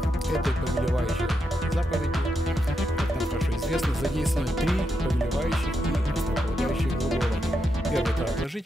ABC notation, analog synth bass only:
X:1
M:4/4
L:1/16
Q:1/4=142
K:C
V:1 name="Analog synth bass" clef=bass
z E,,, F,,, E,,, z E,,, E,,, E,,, z E,,, E,,, E,,, z E,,, E,,, E,,, | z E,,, F,,, E,,, z E,,, E,,, E,,, z E,,, D,,, E,,, z E,,, E,,, E,,, | z E,,, F,,, E,,, z E,,, E,,, E,,, z E,,, E,,, E,,, z E,,, E,,, E,,, | z E,,, F,,, E,,, z E,,, E,,, E,,, z E,,, E,,, E,,, z E,,, E,,, E,,, |
z E,,, F,,, E,,, z E,,, E,,, E,,, z E,,, E,,, E,,, z E,,, E,,, E,,, |]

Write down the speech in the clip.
этой повелевающей заповеди, как нам хорошо известно, задействованы три повелевающих и основополагающих глагола. Первый– это отложить